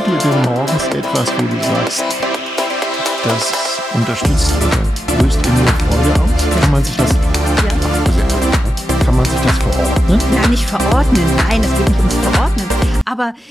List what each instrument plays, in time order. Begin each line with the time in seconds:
Already playing: string section D3 A3 F4 D5, steel-string acoustic guitar F3 A3 D4 F4, riser
0.08 supersaw synth D4 F4 A4 D5 F5, closed hi-hat
0.20 open hi-hat
0.31 steel-string acoustic guitar E3 G3 C4 E4, closed hi-hat
0.44 string section C3 G3 E4 C5, supersaw synth C4 E4 G4 C5 E5, kick, closed hi-hat
0.56 closed hi-hat
0.67 steel-string acoustic guitar E3 G3 C4 E4, open hi-hat
0.80 supersaw synth C4 E4 G4 C5 D5, closed hi-hat
0.92 kick, closed hi-hat
1.03 steel-string acoustic guitar E3 G3 C4 E4, closed hi-hat
1.15 open hi-hat
1.27 supersaw synth C4 E4 G4 C5 D5, closed hi-hat
1.39 supersaw synth C4 E4 G4 C5 E5, kick, closed hi-hat
1.51 closed hi-hat
1.62 steel-string acoustic guitar E3 G3 C4 E4, open hi-hat
1.75 supersaw synth C4 E4 G4 C5 D5, closed hi-hat
1.87 kick, closed hi-hat
1.98 steel-string acoustic guitar E3 G3 C4 E4, closed hi-hat
2.11 open hi-hat
2.22 supersaw synth C4 E4 G4 C5 D5, closed hi-hat
2.34 supersaw synth C4 E4 G4 C5 E5, kick, closed hi-hat
2.46 closed hi-hat
2.58 steel-string acoustic guitar E3 G3 C4 E4, kick, open hi-hat
2.70 supersaw synth C4 E4 G4 C5 D5, closed hi-hat
2.82 supersaw synth C4 E4 G4 C5 E5, kick, closed hi-hat
2.94 closed hi-hat
3.05 steel-string acoustic guitar E3 G3 C4 E4, kick, open hi-hat
3.18 supersaw synth C4 E4 G4 C5 D5, closed hi-hat
3.29 steel-string acoustic guitar E3 G3 C4 E4, supersaw synth C4 E4 G4 C5 E5, kick, closed hi-hat
3.42 kick, closed hi-hat
3.53 steel-string acoustic guitar E3 G3 C4 E4, supersaw synth C4 E4 G4 C5 E5, kick, open hi-hat
3.65 kick, closed hi-hat
3.77 supersaw synth C4 E4 G4 C5 E5
4.01 supersaw synth C4 E4 G4 C5 E5, high tom
4.13 mid tom
4.25 detuned saw bass D2, string section D3 F3 A3 F4, supersaw synth D4 F4 A4 D5 F5, kick, closed hi-hat, crash, impact, shaker
4.37 closed hi-hat, shaker
4.49 open hi-hat
4.61 detuned saw bass D2, supersaw synth D4 F4 A4 D5 E5, closed hi-hat, shaker
4.72 kick, clap, closed hi-hat, shaker
4.84 closed hi-hat, shaker
4.96 open hi-hat
5.08 detuned saw bass D2, supersaw synth D4 F4 A4 D5 E5, closed hi-hat, shaker
5.20 kick, closed hi-hat, shaker
5.32 closed hi-hat, shaker
5.44 detuned saw bass D2, supersaw synth D4 F4 A4 D5 G5, finger snap, open hi-hat
5.56 closed hi-hat, shaker
5.68 kick, clap, closed hi-hat, shaker
5.80 detuned saw bass D2, supersaw synth D4 F4 A4 D5 F5, finger snap, closed hi-hat, shaker
5.92 open hi-hat
6.03 closed hi-hat, shaker
6.15 detuned saw bass D2, supersaw synth D4 F4 A4 D5 F5, kick, closed hi-hat, shaker
6.27 closed hi-hat, shaker
6.39 open hi-hat
6.51 detuned saw bass D2, supersaw synth D4 F4 A4 D5 E5, closed hi-hat, shaker
6.63 kick, clap, closed hi-hat, shaker
6.75 closed hi-hat, shaker
6.87 open hi-hat
6.99 detuned saw bass D2, supersaw synth D4 F4 A4 D5 E5, closed hi-hat, shaker
7.11 kick, closed hi-hat, shaker
7.23 closed hi-hat, shaker
7.34 detuned saw bass D2, supersaw synth D4 F4 A4 D5 G5, finger snap, open hi-hat
7.46 closed hi-hat, shaker
7.58 kick, clap, closed hi-hat, shaker
7.70 detuned saw bass D2, supersaw synth D4 F4 A4 D5 F5, finger snap, closed hi-hat, shaker
7.82 open hi-hat
7.94 closed hi-hat, shaker
8.06 detuned saw bass C2, string section E3 G3 C4 G4, supersaw synth C4 E4 G4 C5 E5, kick, closed hi-hat, shaker
8.18 closed hi-hat, shaker
8.30 open hi-hat
8.42 detuned saw bass C2, supersaw synth C4 E4 G4 C5 D5, closed hi-hat, shaker
8.53 kick, clap, closed hi-hat, shaker
8.65 closed hi-hat, shaker
8.77 open hi-hat
8.89 detuned saw bass C2, supersaw synth C4 E4 G4 C5 D5, closed hi-hat, shaker
9.01 kick, closed hi-hat, shaker
9.13 closed hi-hat, shaker
9.25 detuned saw bass C2, supersaw synth C4 E4 G4 C5 G5, finger snap, open hi-hat
9.37 closed hi-hat, shaker
9.48 kick, clap, closed hi-hat, shaker
9.61 detuned saw bass C2, supersaw synth C4 E4 G4 C5 E5, finger snap, closed hi-hat, shaker
9.73 open hi-hat
9.84 closed hi-hat, shaker
9.96 detuned saw bass C2, supersaw synth C4 E4 G4 E5, kick, closed hi-hat, shaker
10.08 closed hi-hat, shaker
10.20 open hi-hat
10.32 detuned saw bass C2, supersaw synth C4 E4 G4 C5 D5, closed hi-hat, shaker
10.44 kick, clap, closed hi-hat, shaker
10.56 closed hi-hat, shaker
10.68 open hi-hat
10.80 detuned saw bass C2, supersaw synth C4 E4 G4 C5 D5, closed hi-hat, shaker
10.92 kick, closed hi-hat, shaker
11.03 closed hi-hat, shaker
11.15 detuned saw bass C2, supersaw synth C4 E4 G4 C5 G5, finger snap, open hi-hat
11.27 closed hi-hat, shaker
11.39 kick, clap, closed hi-hat, shaker
11.51 detuned saw bass C2, supersaw synth C4 E4 G4 C5 E5, finger snap, closed hi-hat, shaker
11.63 open hi-hat
11.75 closed hi-hat, shaker
11.87 detuned saw bass A#1, string section D3 A#3, supersaw synth A#3 D4 G4 A#4 D5, kick, closed hi-hat, shaker
11.99 closed hi-hat, shaker
12.11 open hi-hat
12.22 detuned saw bass A#1, supersaw synth A#3 D4 G4 A#4 C5, closed hi-hat, shaker
12.34 kick, clap, closed hi-hat, shaker
12.46 closed hi-hat, shaker
12.58 open hi-hat
12.70 detuned saw bass A#1, supersaw synth A#3 D4 G4 A#4 C5, closed hi-hat, shaker
12.82 kick, closed hi-hat, shaker
12.94 closed hi-hat, shaker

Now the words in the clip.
dir denn morgens etwas, wo du sagst, das unterstützt oder löst in mir Freude aus? Ja, kann man sich das ja? Ach, also, ja. Kann man sich das verordnen? Na, nicht verordnen. Nein, das geht nicht ums Verordnen. Aber,